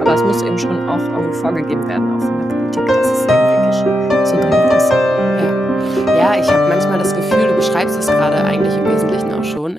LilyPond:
\new Staff \with { instrumentName = "Upright piano" } { \time 4/4 \key c \dorian \tempo 4 = 75 << { bes'2.~ bes'8 c''8 | ees''4 d''8 ees''16 d''16 c''4. ees''8 | d''4 c''4 d''4 a'8 r8 | } \\ { \tuplet 3/2 { bes,8 bes8 c'8 d'8 bes'8 c'8 bes,8 bes8 c'8 d'8 bes'8 c'8 } | \tuplet 3/2 { c8 g8 g'8 c'8 g'8 c'8 c8 g8 g'8 c'8 g'8 c'8 } | \tuplet 3/2 { d8 g8 g'8 a8 g'8 a8 d8 g8 g'8 a8 g'8 a8 } | } >> }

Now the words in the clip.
Aber es muss eben schon auch irgendwie vorgegeben werden, auch von der Politik, dass es eben wirklich so dringend ist. Ja. Ja, ich habe manchmal das Gefühl, du beschreibst es gerade eigentlich im Wesentlichen auch schon,